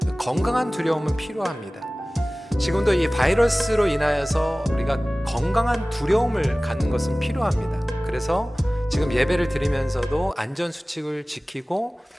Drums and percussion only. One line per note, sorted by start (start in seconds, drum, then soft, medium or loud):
0.01 kick medium
0.01 closed hi-hat soft
0.37 kick loud
0.37 closed hi-hat medium
1.08 kick medium
1.08 closed hi-hat medium
1.45 cross-stick medium
1.45 closed hi-hat medium
2.15 kick medium
2.15 closed hi-hat medium
2.52 kick loud
2.52 closed hi-hat medium
3.22 kick medium
3.22 closed hi-hat medium
3.60 cross-stick medium
3.60 closed hi-hat medium
4.30 kick medium
4.30 closed hi-hat medium
4.66 kick loud
4.66 closed hi-hat medium
5.37 closed hi-hat medium
5.74 cross-stick medium
5.74 closed hi-hat medium
6.44 kick medium
6.44 closed hi-hat medium
6.80 kick loud
6.80 closed hi-hat medium
7.51 kick medium
7.51 closed hi-hat medium
7.88 cross-stick medium
7.88 closed hi-hat medium
8.58 kick medium
8.58 closed hi-hat medium
8.94 kick loud
8.94 closed hi-hat medium
9.65 kick medium
9.65 closed hi-hat medium
10.03 cross-stick loud
10.03 closed hi-hat medium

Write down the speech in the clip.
건강한 두려움은 필요합니다. 지금도 이 바이러스로 인하여서 우리가 건강한 두려움을 갖는 것은 필요합니다. 그래서 지금 예배를 드리면서도 안전수칙을 지키고